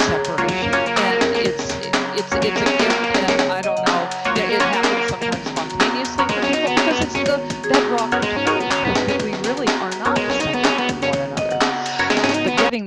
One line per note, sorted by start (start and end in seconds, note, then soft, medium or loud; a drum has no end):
0.00 5.29 C#3 medium
0.00 5.28 F#3 medium
0.00 0.35 A#3 medium
0.00 0.35 F4 medium
0.00 0.35 F#4 medium
0.00 0.09 G#4 medium
0.00 5.28 C#5 loud
0.00 12.70 A#5 medium
0.00 snare loud
0.00 clap loud
0.00 closed hi-hat soft
0.00 ride medium
0.24 closed hi-hat medium
0.24 ride medium
0.38 0.47 C#2 loud
0.38 0.47 A#3 medium
0.38 0.47 F4 medium
0.38 0.47 F#4 medium
0.38 0.48 C#5 loud
0.38 closed hi-hat soft
0.48 0.61 F#3 medium
0.48 kick loud
0.48 closed hi-hat soft
0.48 ride medium
0.62 0.82 F#2 loud
0.62 0.72 A#3 loud
0.73 0.85 A#3 medium
0.73 0.85 C#4 loud
0.73 0.85 F4 medium
0.73 0.85 F#4 medium
0.73 0.85 C#5 loud
0.73 closed hi-hat medium
0.73 ride medium
0.86 1.19 F#1 loud
0.86 0.96 A#3 medium
0.86 closed hi-hat soft
0.97 1.09 A#3 medium
0.97 clap loud
0.97 closed hi-hat soft
0.97 ride medium
1.11 1.20 A#3 medium
1.11 1.46 A#4 medium
1.21 1.32 F#2 medium
1.21 snare loud
1.21 closed hi-hat medium
1.21 ride medium
1.35 1.44 C#2 medium
1.35 1.41 A#3 medium
1.35 snare soft
1.35 closed hi-hat soft
1.45 1.79 F#1 loud
1.45 kick loud
1.45 closed hi-hat soft
1.45 ride medium
1.59 snare soft
1.69 snare soft
1.69 closed hi-hat medium
1.69 ride medium
1.83 1.92 F#1 medium
1.83 closed hi-hat soft
1.83 ride soft
1.94 snare loud
1.94 clap loud
1.94 closed hi-hat soft
1.94 ride medium
2.18 closed hi-hat medium
2.18 ride medium
2.31 2.40 C#2 loud
2.31 4.22 A#3 medium
2.31 4.22 C#4 medium
2.31 4.22 F#4 medium
2.31 4.22 C#5 medium
2.31 closed hi-hat soft
2.42 2.53 A#1 soft
2.42 2.54 F#3 medium
2.42 kick loud
2.42 closed hi-hat soft
2.42 ride medium
2.56 2.65 A#1 medium
2.56 2.65 A#3 loud
2.56 snare medium
2.66 2.78 C#4 loud
2.66 snare loud
2.66 closed hi-hat medium
2.66 ride medium
2.79 2.89 F#1 medium
2.79 2.90 A#3 medium
2.79 snare loud
2.79 closed hi-hat soft
2.79 ride medium
2.90 3.03 A#3 medium
2.90 snare loud
2.90 clap loud
2.90 closed hi-hat soft
2.90 ride medium
3.04 3.13 A#3 medium
3.04 ride soft
3.14 3.26 C#2 medium
3.14 snare loud
3.14 closed hi-hat medium
3.14 ride medium
3.28 3.37 C#2 medium
3.28 3.34 A#3 medium
3.28 3.44 C#5 medium
3.28 snare loud
3.28 closed hi-hat soft
3.28 ride medium
3.39 3.73 F#1 loud
3.39 snare loud
3.39 closed hi-hat soft
3.39 ride medium
3.63 3.74 D#5 loud
3.63 closed hi-hat medium
3.77 3.86 F#1 medium
3.77 4.25 F#5 medium
3.77 closed hi-hat soft
3.87 snare loud
3.87 clap loud
3.87 closed hi-hat soft
3.87 ride medium
4.11 closed hi-hat medium
4.11 ride medium
4.25 4.34 C#2 loud
4.25 4.35 A#3 medium
4.25 4.35 F4 medium
4.25 4.35 F#4 medium
4.25 4.35 C#5 loud
4.25 closed hi-hat soft
4.35 4.47 A#1 medium
4.35 4.48 F#3 medium
4.35 kick loud
4.35 closed hi-hat soft
4.35 ride medium
4.49 4.59 A#3 loud
4.60 4.72 A#3 loud
4.60 4.72 C#4 loud
4.60 4.72 F4 medium
4.60 4.72 F#4 medium
4.60 4.72 C#5 loud
4.60 snare soft
4.60 closed hi-hat medium
4.60 ride medium
4.73 4.83 A#3 medium
4.73 closed hi-hat soft
4.73 ride soft
4.84 4.96 A#3 medium
4.84 snare loud
4.84 clap loud
4.84 closed hi-hat soft
4.84 ride medium
4.98 5.07 A#3 medium
5.08 closed hi-hat medium
5.08 ride medium
5.22 5.28 A#3 medium
5.22 closed hi-hat soft
5.32 5.66 G#1 loud
5.32 12.70 C#3 medium
5.32 12.70 B3 medium
5.32 12.70 F#4 medium
5.32 kick loud
5.32 closed hi-hat soft
5.32 ride medium
5.46 snare soft
5.56 snare soft
5.56 closed hi-hat medium
5.56 ride medium
5.70 5.79 G#1 medium
5.70 closed hi-hat soft
5.70 ride soft
5.81 snare loud
5.81 clap loud
5.81 closed hi-hat soft
5.81 ride medium
6.05 closed hi-hat medium
6.05 ride medium
6.18 6.28 F#2 loud
6.18 8.09 B3 medium
6.18 8.09 F#4 medium
6.18 8.09 A#4 medium
6.18 8.09 C#5 medium
6.18 closed hi-hat soft
6.29 6.40 B1 soft
6.29 6.42 G#3 medium
6.29 kick loud
6.29 closed hi-hat soft
6.29 ride medium
6.42 6.52 B1 medium
6.42 6.52 C#4 loud
6.42 snare medium
6.53 6.66 D#4 loud
6.53 closed hi-hat medium
6.53 ride medium
6.67 6.76 G#1 medium
6.67 6.77 B3 medium
6.67 closed hi-hat soft
6.77 6.90 C#4 medium
6.77 snare loud
6.77 clap loud
6.77 closed hi-hat soft
6.77 ride medium
6.91 7.01 B3 medium
6.91 ride soft
7.01 7.13 D#2 medium
7.01 kick loud
7.01 closed hi-hat medium
7.01 ride medium
7.15 7.24 F#2 medium
7.15 7.21 C#4 medium
7.15 7.31 C#5 medium
7.15 snare soft
7.15 closed hi-hat soft
7.26 7.60 G#1 loud
7.26 kick loud
7.26 closed hi-hat soft
7.26 ride medium
7.50 kick loud
7.50 closed hi-hat medium
7.50 ride medium
7.63 7.73 G#1 medium
7.63 7.71 G#4 medium
7.63 closed hi-hat soft
7.74 7.83 G#4 medium
7.74 snare loud
7.74 clap loud
7.74 closed hi-hat soft
7.74 ride medium
7.98 closed hi-hat medium
7.98 ride medium
8.12 8.21 F#2 loud
8.12 8.22 B3 medium
8.12 8.22 F#4 medium
8.12 8.22 A#4 medium
8.12 8.22 C#5 loud
8.12 closed hi-hat soft
8.22 8.35 G#3 medium
8.22 kick loud
8.22 closed hi-hat soft
8.22 ride medium
8.36 8.56 G#2 loud
8.36 8.46 C#4 loud
8.47 8.59 B3 medium
8.47 8.59 D#4 loud
8.47 8.59 F#4 medium
8.47 8.59 A#4 medium
8.47 8.59 C#5 loud
8.47 closed hi-hat medium
8.47 ride medium
8.60 8.92 G#1 loud
8.60 8.70 B3 medium
8.60 closed hi-hat soft
8.71 8.83 C#4 medium
8.71 clap loud
8.71 closed hi-hat soft
8.71 ride medium
8.84 8.94 B3 medium
8.84 9.20 B4 medium
8.95 9.06 G#2 medium
8.95 snare loud
8.95 closed hi-hat medium
8.95 ride medium
9.08 9.18 F#2 medium
9.08 9.14 C#4 medium
9.08 snare soft
9.08 closed hi-hat soft
9.19 9.54 G#1 loud
9.19 kick loud
9.19 closed hi-hat soft
9.19 ride medium
9.33 snare soft
9.44 snare soft
9.44 closed hi-hat medium
9.44 ride medium
9.57 9.66 G#1 medium
9.57 closed hi-hat soft
9.57 ride soft
9.68 snare loud
9.68 clap loud
9.68 closed hi-hat soft
9.68 ride medium
9.92 closed hi-hat medium
9.92 ride medium
10.05 10.14 F#2 loud
10.05 11.96 B3 medium
10.05 11.96 F#4 medium
10.05 11.96 A#4 medium
10.05 11.96 C#5 medium
10.05 closed hi-hat soft
10.16 10.27 B1 soft
10.16 10.28 G#3 medium
10.16 kick loud
10.16 closed hi-hat soft
10.16 ride medium
10.30 10.39 B1 medium
10.30 10.39 C#4 loud
10.30 snare medium
10.40 10.53 D#4 loud
10.40 closed hi-hat medium
10.40 ride medium
10.53 10.63 G#1 medium
10.53 10.64 B3 medium
10.53 closed hi-hat soft
10.64 10.77 C#4 medium
10.64 snare loud
10.64 clap loud
10.64 closed hi-hat soft
10.64 ride medium
10.78 10.88 B3 medium
10.78 ride soft
10.89 11.00 D#2 medium
10.89 kick loud
10.89 closed hi-hat medium
10.89 ride medium
11.02 11.11 F#2 medium
11.02 11.08 C#4 medium
11.02 11.18 C#5 medium
11.02 snare soft
11.02 closed hi-hat soft
11.13 11.47 G#1 loud
11.13 kick loud
11.13 closed hi-hat soft
11.13 ride medium
11.37 11.48 D#5 loud
11.37 kick loud
11.37 closed hi-hat medium
11.37 ride medium
11.50 11.60 G#1 medium
11.50 11.99 F#5 medium
11.50 closed hi-hat soft
11.61 snare loud
11.61 clap loud
11.61 closed hi-hat soft
11.61 ride medium
11.86 closed hi-hat medium
11.86 ride medium
11.99 12.08 F#2 loud
11.99 12.09 B3 medium
11.99 12.09 F#4 medium
11.99 12.09 A#4 medium
11.99 12.09 C#5 loud
11.99 closed hi-hat soft
12.10 12.22 G#3 medium
12.10 snare medium
12.10 closed hi-hat soft
12.10 ride medium
12.17 snare medium
12.17 ride medium
12.23 12.43 G#2 loud
12.23 12.33 C#4 medium
12.23 snare medium
12.23 ride medium
12.29 snare medium
12.29 ride medium
12.34 12.46 D#4 loud
12.34 closed hi-hat medium
12.34 ride medium
12.48 12.58 G#1 loud
12.48 12.57 B3 medium
12.48 closed hi-hat soft
12.58 12.70 C#2 medium
12.58 12.70 B3 loud
12.58 12.70 C#4 medium
12.58 12.70 F#4 medium
12.58 12.70 A#4 medium
12.58 12.70 C#5 loud
12.58 snare loud
12.58 clap loud
12.58 closed hi-hat soft
12.58 ride medium